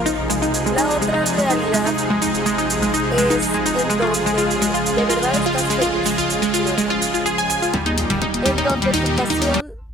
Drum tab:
HH |----------------|----------------|----------------|----------------|
SH |x-xxxxxxx-xxx-xx|x-xxxxxxx-xxx-xx|x-xxxxxxx-xxx-xx|x-xxxxxxx-xxxxxx|
CB |----------------|----------------|----------------|----------------|
CG |----------------|----------------|----------------|----------------|
BD |----------------|----------------|----------------|----------------|

HH |xxoxxxoxxxoxxxox|
SH |----------------|
CB |-------xx-----x-|
CG |-o---o--o--o--o-|
BD |o---o---o---o---|